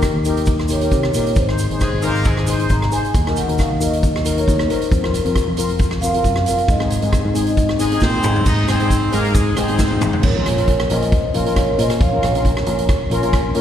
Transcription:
Already playing: D#4 G4 A#4
0.02 kick, cross-stick, closed hi-hat, shaker
0.14 D#2
0.25 D#4 G4 A#4, closed hi-hat, shaker
0.36 closed hi-hat, shaker
0.46 kick, closed hi-hat, shaker
0.60 cross-stick
0.68 D#4 G4 A#4 C#5, closed hi-hat, shaker
0.79 D#4 G4 C#5, closed hi-hat, shaker
0.83 A#4 C#5
0.91 C3 C#5, kick, closed hi-hat, shaker
1.02 C#5, cross-stick
1.08 C#5
1.14 A#2 D#4 G4 A#4 C#5, closed hi-hat, shaker
1.24 C#5, closed hi-hat, shaker
1.36 G#1 C5, kick, closed hi-hat, shaker
1.47 D#4 G#4 C5, cross-stick
1.58 closed hi-hat, shaker
1.70 G#1 D#4 G#4 C5, closed hi-hat
1.80 G#3 G#4, kick, cross-stick, closed hi-hat, shaker
1.93 G#1
2.02 A#3 D#4 G#4 A#4 C5, closed hi-hat, shaker
2.15 closed hi-hat
2.24 G#3 G#4, kick, closed hi-hat, shaker
2.37 cross-stick
2.47 D#4 G#4 C5, closed hi-hat, shaker
2.59 D#4 G#4 C5, closed hi-hat, shaker
2.69 G#1 A#5, kick, closed hi-hat, shaker
2.82 cross-stick
2.92 D#4 G#4 C5 G#5, closed hi-hat, shaker
3.05 closed hi-hat, shaker
3.15 D#2, kick, closed hi-hat, shaker
3.27 D#4 F#4 A#4, cross-stick
3.36 F#5, closed hi-hat, shaker
3.48 D#2 D#4 F#4 A#4, closed hi-hat
3.58 F5, kick, cross-stick, closed hi-hat, shaker
3.71 D#2
3.80 D#4 F#4 A#4 D#5, closed hi-hat, shaker
3.91 D#5, closed hi-hat
3.98 D#5
4.03 D#5, kick, closed hi-hat, shaker
4.14 D#5, cross-stick
4.21 D#4 D#5
4.25 F#4 A#4, closed hi-hat, shaker
4.37 D#4 F#4 A#4 C#5, closed hi-hat, shaker
4.48 D#2, kick, closed hi-hat, shaker
4.59 cross-stick
4.69 D#4 F#4 A#4 C5, closed hi-hat
4.82 closed hi-hat, shaker
4.92 F2, kick, closed hi-hat, shaker
5.02 C4 F4 A#4, cross-stick
5.14 A#4, closed hi-hat, shaker
5.25 F2 C4 F4 A#4, closed hi-hat
5.36 kick, cross-stick, closed hi-hat, shaker
5.48 F2
5.57 C4 F4 A#4, closed hi-hat, shaker
5.69 closed hi-hat
5.79 kick, closed hi-hat, shaker
5.91 cross-stick
6.01 C4 F4 A#4 F5, closed hi-hat, shaker
6.14 C4 F4 A#4, closed hi-hat
6.24 F#2, kick, closed hi-hat, shaker
6.36 cross-stick
6.46 C4 F4 A#4, closed hi-hat, shaker
6.58 closed hi-hat, shaker
6.68 G#2 D#5, kick, closed hi-hat, shaker
6.79 C4 D#4 G#4 D#5, cross-stick
6.85 D#5
6.90 D#5, closed hi-hat, shaker
7.00 G#2 C4 D#4 G#4 D#5, closed hi-hat, shaker
7.06 D#5
7.13 D#5, kick, cross-stick, closed hi-hat, shaker
7.22 G#2 D#5
7.28 D#5
7.33 C4 D#4 G#4 D#5, closed hi-hat, shaker
7.46 D#5, closed hi-hat, shaker
7.52 D#5
7.57 D#5, kick, closed hi-hat, shaker
7.69 cross-stick
7.79 G#3 C4 D#4 G#4, closed hi-hat, shaker
7.91 C4 D#4 G#4, closed hi-hat, shaker
8.00 A#2 C4 C5, kick, snare, shaker
8.23 G#2 C4 D#4 G#4, mid tom, shaker
8.36 floor tom, shaker
8.46 G#2 D#4 D#5, kick, crash, shaker
8.68 G#2 C4 D#4 G#4 C5, cross-stick, closed hi-hat, shaker
8.80 C4 D#4 G#4, closed hi-hat
8.90 kick, closed hi-hat, shaker
9.12 G#2 A#3 C4 D#4 G#4 A#4, closed hi-hat, shaker
9.25 closed hi-hat
9.34 G#3 G#4, kick, closed hi-hat, shaker
9.56 G#2 C4 D#4 G#4 C5, cross-stick, closed hi-hat, shaker
9.68 C4 D#4 G#4, closed hi-hat
9.79 kick, snare, shaker
9.90 G#2, high tom
10.01 mid tom, shaker
10.13 floor tom
10.23 A#1 A#4 C#5, kick, crash
10.35 C#4 F4 A#4
10.45 A#1 A#4 C#5, cross-stick, closed hi-hat
10.56 C#4 F4 A#4, closed hi-hat
10.68 kick, closed hi-hat
10.80 cross-stick
10.90 A#1 C#4 F4 A#4 C5 D#5, closed hi-hat
11.02 closed hi-hat
11.12 kick, closed hi-hat
11.33 A#1 C#4 F4 A#4 C#5 F5, closed hi-hat
11.45 C#4 F4 A#4, closed hi-hat
11.56 A#4 C#5, kick, cross-stick, closed hi-hat
11.77 A#2 C#4 F4 A#4 C5 D#5, closed hi-hat
11.90 cross-stick, closed hi-hat
12.01 A#1 C#5 F5, kick, closed hi-hat
12.13 C#4 F4 A#4
12.23 A#1 A#4 C#5, cross-stick, closed hi-hat
12.34 C#4 F4 A#4, closed hi-hat
12.45 A#4 C#5, kick, closed hi-hat
12.57 cross-stick
12.66 A#1 C#4 F4 A#4, closed hi-hat
12.79 closed hi-hat
12.89 kick, cross-stick, closed hi-hat
13.10 A#1 C#4 F4 A#4, closed hi-hat
13.22 C#4 F4 A#4, closed hi-hat
13.33 kick, cross-stick, closed hi-hat
13.55 A#2 C#4 F4 A#4, closed hi-hat

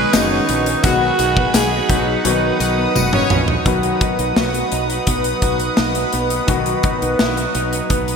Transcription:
Already playing: D#3 B3 C#4 F#4 B4 D#5 C#6
0.13 F#1 D#3 G#3 B3 C#4 D#4 F#4 G#4, snare, closed hi-hat, tambourine
0.31 C#4
0.48 A#1 B3, closed hi-hat, tambourine
0.66 C#4, closed hi-hat
0.83 B1 D#3 F#3 G#3 B3 F#4 G#4 F#5 B5, kick, closed hi-hat, tambourine
1.02 B3
1.19 B1 D#4, closed hi-hat, tambourine
1.36 B3 B4, kick
1.54 B1 G#3 F#4 G#4, snare, closed hi-hat, tambourine
1.72 D#4
1.89 B1 F#3 B3 D#4 F#4, kick, closed hi-hat
2.07 D#4
2.24 B1 D#3 F#3 B3 F#4 B4 D#6, closed hi-hat
2.43 B3
2.60 B1 B3 D#4 B4, closed hi-hat, tambourine
2.78 B3
2.95 F#1 F#4, high tom, tambourine
3.13 C#4 D#4 C#5, mid tom
3.30 A#1 B3, mid tom, tambourine
3.48 D#4, floor tom
3.64 B1 D#3 F#3 B3 D#4 F#4 B4 F#5 D#6, kick, closed hi-hat
3.83 closed hi-hat
4.01 D#4, kick, closed hi-hat
4.19 B1, closed hi-hat
4.36 B1 F#4, snare
4.54 closed hi-hat
4.72 B1 D#4, closed hi-hat
4.90 closed hi-hat
5.07 B1 B3, kick, closed hi-hat
5.24 closed hi-hat
5.42 B1 F#4, kick, closed hi-hat
5.60 closed hi-hat
5.77 B1 D#4, snare
5.95 closed hi-hat
6.13 B1 B3, closed hi-hat
6.30 closed hi-hat
6.47 B1 D#3 F#3 B3 F#4, kick, closed hi-hat
6.66 closed hi-hat
6.83 D#4, kick, closed hi-hat
7.02 B1, closed hi-hat
7.19 B1 E4, snare
7.37 F#4, closed hi-hat
7.55 B1 D#4, closed hi-hat
7.73 closed hi-hat
7.90 B1 B3, kick, closed hi-hat
8.08 closed hi-hat

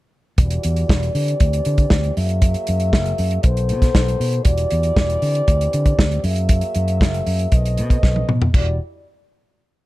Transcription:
0.38 E1 E3 G3 F#4 D5, kick, closed hi-hat
0.51 closed hi-hat
0.63 E2, closed hi-hat
0.76 closed hi-hat
0.89 E1, kick, snare
1.03 closed hi-hat
1.13 D3 E3 C4 G4, open hi-hat
1.28 closed hi-hat
1.40 D2, kick, closed hi-hat
1.53 closed hi-hat
1.65 D3, closed hi-hat
1.78 kick, closed hi-hat
1.90 D2, kick, snare
2.04 closed hi-hat
2.16 F#2 F#3 A#3 G#4 E5, open hi-hat
2.29 closed hi-hat
2.42 kick, closed hi-hat
2.54 closed hi-hat
2.67 F#2, closed hi-hat
2.80 closed hi-hat
2.93 F#1, kick, snare
3.06 closed hi-hat
3.18 F#2, open hi-hat
3.31 closed hi-hat
3.43 B1 D#3 B3 A4 C5, kick, closed hi-hat
3.57 closed hi-hat
3.69 B2, closed hi-hat
3.82 kick, snare, closed hi-hat
3.95 B1, kick, snare
4.08 closed hi-hat
4.20 B2, open hi-hat
4.33 closed hi-hat
4.43 E1 E3 G3 F#4 D5, kick, closed hi-hat
4.58 closed hi-hat
4.71 E2, closed hi-hat
4.83 closed hi-hat
4.96 E1, kick, snare
5.10 closed hi-hat
5.21 D3 C4 G4, open hi-hat
5.35 closed hi-hat
5.48 D2, kick, closed hi-hat
5.61 closed hi-hat
5.73 D3, closed hi-hat
5.86 kick, closed hi-hat
5.99 D2, kick, snare
6.12 closed hi-hat
6.24 F#2 F#3 A#3 G#4 E5, open hi-hat
6.36 closed hi-hat
6.49 kick, closed hi-hat
6.61 closed hi-hat
6.75 F#2, closed hi-hat
6.88 closed hi-hat
7.01 F#1, kick, snare
7.14 closed hi-hat
7.26 F#2, open hi-hat
7.39 closed hi-hat
7.52 B1 A3 C4 B4 D#5, kick, closed hi-hat
7.66 closed hi-hat
7.78 B2, closed hi-hat
7.90 kick, closed hi-hat
8.03 B1, kick, snare
8.16 high tom
8.29 B2, mid tom
8.42 floor tom
8.54 E1 G3 E4 F#4 D5, kick, crash

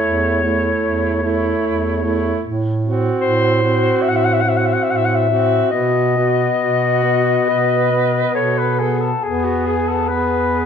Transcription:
Already playing: A3 E4 C#5
0.02 E2
0.43 A3 E4
0.83 E2
1.23 A3 E4
1.64 E2
2.03 A3 E4
2.42 A2
2.83 C4 F#4
3.21 A2 C5
3.63 C4 F#4
4.02 A2 E5
4.08 F#5
4.16 E5
4.24 F#5
4.33 E5
4.41 C4 F#4 F#5
4.49 E5
4.57 F#5
4.66 E5
4.73 F#5
4.83 A2 E5
4.90 F#5
4.96 E5
5.05 F#5
5.15 E5
5.29 C4 F#4
5.71 B2 B3 F#4 D#5
6.17 B3 F#4
6.60 B2 F#4
7.04 B3
7.49 B2 B4
7.92 B3
8.35 B2 A4 C#5
8.58 B4
8.79 B3 G#4
9.01 A4
9.23 E2 B3 G#4
9.44 F#4
9.65 G#4
9.88 A4
10.09 B3 G#4 B4

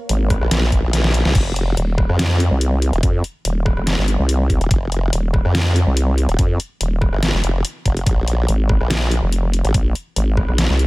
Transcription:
Already playing: A#3 A#4 C#5 F5
0.09 G#1, closed hi-hat
0.30 kick, cross-stick, closed hi-hat
0.41 A#1, cross-stick
0.51 A#1, snare, closed hi-hat
0.72 kick, closed hi-hat
0.83 A#1
0.93 snare, closed hi-hat
1.04 snare
1.14 closed hi-hat
1.25 C2, snare
1.35 F1, kick, closed hi-hat, crash
1.56 closed hi-hat
1.77 D#1, closed hi-hat
1.98 kick, cross-stick
2.09 F2, cross-stick
2.19 snare, closed hi-hat
2.40 closed hi-hat
2.51 C2
2.61 closed hi-hat
2.82 closed hi-hat
2.93 D#1, closed hi-hat
3.03 F2, kick, closed hi-hat
3.24 closed hi-hat
3.45 D#1, closed hi-hat
3.66 kick, cross-stick
3.77 F1, cross-stick
3.87 snare, closed hi-hat
3.98 G1
4.08 closed hi-hat
4.19 C2
4.29 closed hi-hat
4.50 kick, closed hi-hat
4.61 D#1, closed hi-hat
4.71 F1, kick, closed hi-hat
4.92 closed hi-hat
5.13 D#1, closed hi-hat
5.34 kick, cross-stick
5.45 F2, cross-stick
5.55 snare, closed hi-hat
5.76 closed hi-hat
5.87 C2
5.97 closed hi-hat
6.18 closed hi-hat
6.29 D#1, closed hi-hat
6.39 F2, kick, closed hi-hat
6.60 closed hi-hat
6.81 D#1, closed hi-hat
7.02 kick, cross-stick
7.13 G1, cross-stick
7.23 snare, closed hi-hat
7.34 F1
7.44 F1, closed hi-hat
7.65 closed hi-hat
7.86 F1, kick, closed hi-hat
7.97 closed hi-hat
8.06 A#1, kick, closed hi-hat
8.28 closed hi-hat
8.48 G#1, closed hi-hat
8.69 kick, cross-stick
8.81 A#1, cross-stick
8.90 snare, closed hi-hat
9.11 closed hi-hat
9.22 F1
9.32 closed hi-hat
9.53 closed hi-hat
9.64 G#1, closed hi-hat
9.74 A#1, kick, closed hi-hat
9.95 closed hi-hat
10.16 G#1, closed hi-hat
10.37 kick, cross-stick
10.48 A#1, cross-stick
10.58 snare, closed hi-hat
10.69 C2
10.79 closed hi-hat

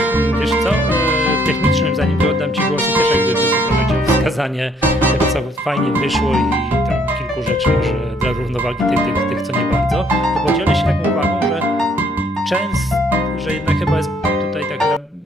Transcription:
Already playing: A#3 A#4 A#5
0.14 D2, high conga, low agogo
0.32 A#3 D4 A#4 D5 D6, high conga
0.50 A#3 A#4 A#5, high conga, low agogo
0.70 C2 D4 D5, high conga, low agogo
0.89 C4 D#4 C5 D#5 D#6, high conga
1.08 high conga, low agogo
1.26 G3 G4 G5, high conga
1.46 high conga, low agogo
1.63 G2 C4 C5 C6, high conga, low conga, low agogo
1.83 high conga
2.01 F2 G3 G4 G5, high conga
2.19 G2 C4 C5 C6, high conga, low timbale, low agogo
2.40 high conga
2.57 G3 G4 G5, high conga, low agogo
2.78 A#3 A#4, high conga
2.95 A#3 A#4 A#5, high conga, low agogo
3.14 G2, high conga, low agogo
3.33 A#3 D4 A#4 D5 D6, high conga
3.52 A#3 A#4 A#5, high conga, low agogo
3.70 C2 A3 A4, high conga, low timbale, low agogo
3.89 G3 D#4 G4 D#5 D#6, high conga
4.07 C2 C4 D#4 G4 C5, high conga, high timbale
4.82 C2 C4 D#4 G4 C5, high conga, high timbale
5.01 C2 C4 D#4 G4 C5, high conga, high timbale
5.20 C2 C4 D#4 G4 C5, high conga, high timbale
5.58 high conga, low agogo
5.72 C#6
5.76 G3 A#3 D4 D6, high conga
5.95 C6, high conga, low agogo
6.14 D2 A5, high conga, low agogo
6.33 G3 A#3 D4 A#5, high conga
6.52 G5, high conga, low agogo
6.71 C2 F5, high conga, low timbale, low agogo
6.90 E5, high conga
7.08 D#5, high conga, low agogo
7.29 D5, high conga
7.46 C5, high conga, low agogo
7.65 C2 G3 C4 D#4 A#4, high conga, low conga, low agogo
7.85 A4, high conga
8.04 high conga
8.21 G1, high conga, low agogo
8.41 high conga
8.59 high conga, low agogo
8.79 G3 A#3 D4 F5, high conga
8.96 D#5, high conga, low agogo
9.15 G2 C#5, high conga, low agogo
9.35 D5, high conga
9.54 G3 A#3 D4 D#5, high conga, low agogo
9.72 C2 F5, high conga, low agogo
9.91 G5, high conga
10.10 G3 C4 D#4 A5, high conga, low agogo
10.23 A#5
10.29 high conga
10.36 A5
10.47 G5, high conga, high timbale, low agogo
10.67 G2 F5, high conga, low conga, high timbale, low agogo
10.86 D#5, high conga, low conga
11.04 G3 C4 D#4 E5, high conga, low timbale
11.23 G2 F5, high conga, low agogo
11.41 G5, high conga, low timbale
11.60 G3 A#3 D4 F5, high conga, low agogo
11.79 A#5, high conga
11.98 high conga, low agogo
12.17 G2, high conga, low agogo
12.36 A#5, high conga
12.55 high conga, low agogo
12.73 C2, high conga, low agogo
12.91 F5, high conga
13.11 G3 C4 D#4 D#5, high conga, low agogo
13.31 high conga
13.49 high conga, low agogo
13.67 G2, high conga, low conga, low agogo
13.87 A4 A5, high conga, low conga
14.06 high conga
14.24 G2 G4 C5 D#5 G5, high conga, low agogo
14.44 high conga
14.62 high conga, low agogo
14.80 A#4 D5 G5 A#5, high conga

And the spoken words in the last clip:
Mm, wiesz co, y, w technicznym, zanim tu oddam Ci głos i też jakby poproszę Cię o wskazanie tego, co fajnie wyszło i tam kilku rzeczy może dla równowagi tych, tych, tych co nie bardzo, to podzielę się taką uwagą, że często że jednak chyba jest tutaj tak,